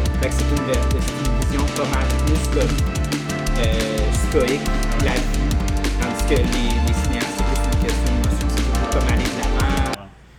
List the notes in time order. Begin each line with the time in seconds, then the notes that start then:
Already playing: C2 A3 C4 D4 A4
0.04 C3 A#3 D4 E4 A4 D5 E5, kick, closed hi-hat, ride
0.14 ride, high conga
0.23 D4, kick, closed hi-hat, ride
0.32 closed hi-hat
0.39 D4, snare, closed hi-hat, ride
0.49 ride
0.55 C3 E4 A4 D5, closed hi-hat, ride, high conga
0.73 C2 A3, snare, closed hi-hat, ride
0.83 closed hi-hat, ride
0.91 kick, closed hi-hat, ride
0.99 G1, snare, high conga
1.08 D4, snare, closed hi-hat, ride
1.17 snare
1.25 G1 A3, closed hi-hat, ride
1.40 C3 E4 A4 D5, kick, closed hi-hat, ride
1.50 snare, high conga
1.59 C2 C4, kick, snare, closed hi-hat, ride
1.67 snare, closed hi-hat, ride
1.76 C4, snare, closed hi-hat, ride
1.84 snare, ride
1.91 C2 C3 A#3 E4 A4 D5, closed hi-hat, ride, high conga
2.01 snare, ride
2.10 D4, snare, closed hi-hat, ride
2.19 closed hi-hat, ride
2.27 A4, kick, snare, closed hi-hat, ride
2.35 snare, closed hi-hat, ride, high conga
2.44 A#1 A4, closed hi-hat
2.53 snare
2.61 G1 D3, snare, closed hi-hat, ride
2.70 G1, snare, closed hi-hat
2.77 D3 A3 C4 D4 F4 G4 C5 E5, kick, closed hi-hat, ride
2.86 ride, high conga
2.95 D4, kick, closed hi-hat, ride
3.04 closed hi-hat
3.12 D4, snare, closed hi-hat, ride
3.22 ride
3.28 D3 A3 F4 G4 C5 E5, snare, closed hi-hat, ride, high conga
3.39 ride
3.46 D1 D4, closed hi-hat, ride
3.55 snare, closed hi-hat
3.63 kick, closed hi-hat, ride
3.72 A1, snare, high conga
3.81 D4, snare, closed hi-hat, ride
3.89 snare
3.98 A1 A3, snare, closed hi-hat, ride
4.13 D3 A3 F4 G4 C5 E5, kick, closed hi-hat, ride
4.23 snare, high conga
4.32 D1 C4, kick, closed hi-hat, ride
4.40 closed hi-hat
4.48 C4, snare, closed hi-hat, ride
4.57 snare
4.64 D1 D3 A3 F4 G4 C5 E5, closed hi-hat, ride, high conga
4.75 snare
4.83 D4, closed hi-hat, ride
4.92 closed hi-hat, ride
4.99 D4, kick, snare, closed hi-hat, ride
5.08 snare, ride, high conga
5.17 D4, snare, closed hi-hat, ride
5.34 G1, snare, closed hi-hat, ride
5.49 G3 A#3 D4 G4 A4 A#4 F5 A5, kick, closed hi-hat, ride
5.60 ride, high conga
5.68 kick, closed hi-hat, ride
5.77 closed hi-hat
5.85 D4, snare, closed hi-hat, ride
5.94 ride
6.00 G3 A3 G4 A4 F5, snare, closed hi-hat, ride, high conga
6.10 ride
6.19 G1, closed hi-hat, ride
6.28 snare, closed hi-hat
6.36 C4, kick, closed hi-hat, ride
6.44 D1, snare, high conga
6.53 C4, snare, closed hi-hat, ride
6.62 snare
6.70 D2, snare, closed hi-hat, ride
6.86 G3 D4 G4 A4 A#4 F5, kick, closed hi-hat, ride
6.96 snare, high conga
7.04 G1 D4, kick, closed hi-hat
7.13 closed hi-hat
7.21 D4, snare, closed hi-hat, ride
7.30 snare
7.37 G1 G3 G4 A4 A#4 F5, closed hi-hat, ride, high conga
7.47 snare
7.55 D4, closed hi-hat, ride
7.64 closed hi-hat, ride
7.72 kick, snare, closed hi-hat, ride
7.82 high conga
7.90 A#1 D4, snare, closed hi-hat, ride
8.06 A3, snare, closed hi-hat, ride
8.15 A#1
8.22 A#3 C4 F4 G4 A4 C5 D5, kick, closed hi-hat, ride
8.32 ride, high conga
8.41 C4, kick, closed hi-hat, ride
8.50 closed hi-hat
8.58 C4, snare, closed hi-hat, ride
8.66 ride
8.73 A#3 F4 G4 A4 C5 D5, snare, closed hi-hat, ride, high conga
8.84 ride
8.92 A#1 D4, closed hi-hat, ride
9.00 snare, closed hi-hat
9.09 D4, kick, closed hi-hat, ride
9.17 F1, snare, high conga
9.26 snare, closed hi-hat, ride
9.35 snare
9.43 F1, snare, closed hi-hat, ride
9.58 A#3 D4 F4 G4 A4 C5 D5, kick, closed hi-hat, ride
9.69 snare, high conga
9.77 A#1, kick, closed hi-hat, ride
9.86 closed hi-hat